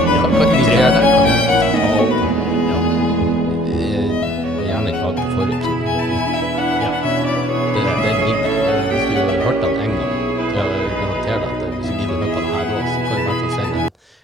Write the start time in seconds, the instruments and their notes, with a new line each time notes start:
Already playing: grand piano E1 E2 D4 E4 B4, cello E3, viola D4
0.07 grand piano D4 E4 B4, violin B4
0.29 grand piano A1 A2, viola C#4, violin C#5
0.53 grand piano C#4 E4 C#5, violin E5
0.77 grand piano A1 A2, violin F#5
1.01 grand piano C#4 E4 C#5, violin G#5
1.25 grand piano A#1 A#2, violin G5
1.49 grand piano C#4 E4 A#4, violin F#5
1.61 violin E5
1.72 grand piano D#2 D#3, cello A3, viola B3, violin D#5
1.98 grand piano B3 F#4 A4, violin C#5
2.10 violin B4
2.22 grand piano E1 E2, cello G#3, violin G#4
2.47 grand piano B3 E4 G#4
2.72 grand piano E1 E2
2.97 grand piano B3 E4 G#4
3.21 grand piano E1 E2
3.47 grand piano B3 E4 G#4
3.72 grand piano E1 E2
3.96 grand piano B3 E4 G#4
4.10 violin D#5
4.21 grand piano E2, viola B3, violin E5
4.38 grand piano B3
4.46 violin C#5
4.54 grand piano G#4, violin D#5
4.68 viola C#4, grand piano E4, violin E5
4.87 grand piano G#4
4.93 violin F#5
5.01 grand piano B3
5.17 grand piano B2, viola B3, cello G#4, violin G#5
5.32 grand piano B3
5.40 violin G#5
5.49 grand piano G#4, violin A5
5.63 grand piano E4, cello E4, viola E4, violin B5
5.80 grand piano G#4
5.86 violin G#5
5.95 grand piano B3
5.99 violin A5
6.09 grand piano E2, violin G#5
6.27 grand piano D4
6.33 violin E5
6.42 grand piano B4
6.58 viola D4, grand piano E4, violin F#5
6.73 grand piano B4
6.80 violin G#5
6.88 grand piano D4, violin F#5
7.03 grand piano B2, viola C#4, violin E5
7.19 grand piano D4
7.26 violin D5
7.36 grand piano B4
7.50 viola B3, grand piano E4, cello G#4, violin C#5
7.67 grand piano B4
7.74 violin B4
7.82 grand piano D4
7.87 violin D5
7.98 grand piano A1, viola C#4, violin E5
8.14 grand piano C#4
8.21 violin C#5
8.30 grand piano C#5, violin D#5
8.44 viola C#4, grand piano E4, cello A4, violin E5
8.60 grand piano C#5
8.68 violin F#5
8.76 grand piano C#4
8.90 grand piano A#1, viola C#4, cello G4, violin G5
9.07 grand piano C#4
9.15 violin F#5
9.23 grand piano A#4
9.28 violin E5
9.39 grand piano E4, violin D#5
9.54 grand piano A#4
9.64 violin C#5
9.70 grand piano C#4
9.87 grand piano B1, viola E4, cello G#4, violin C#5
10.05 grand piano B3
10.20 grand piano G#4
10.36 viola E4, grand piano E4, violin B4
10.54 grand piano G#4
10.70 grand piano B3
10.85 grand piano B1, viola D#4
11.01 grand piano B3
11.17 grand piano F#4
11.33 grand piano D#4
11.50 grand piano F#4
11.67 grand piano B3
11.72 violin D#5
11.83 grand piano E2, viola E4, cello G#4, violin E5
11.99 grand piano B3
12.09 violin C#5
12.16 grand piano G#4
12.21 violin D#5
12.32 grand piano E4, violin E5
12.48 grand piano G#4
12.58 violin F#5
12.64 grand piano B3
12.80 grand piano B2, cello B4, violin G#5
12.96 grand piano B3
13.04 violin G#5
13.12 grand piano G#4
13.16 violin A5
13.27 grand piano E4, cello G#4, violin B5
13.43 grand piano G#4
13.51 violin G#5
13.59 grand piano B3
13.64 violin A5
13.73 grand piano E2, viola D4, cello E4, violin G#5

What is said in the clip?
Ja, Hva, hva irriterer deg? Hva vil dere vi skal ta opp? Ja. Jeg må gjerne klage på forrige episode, det driter vi. Ja. Den, den ligger der. Hvis du har hørt den én gang, så garanterer jeg at hvis du gidder å høre på det her òg, så kan du i hvert fall sende en,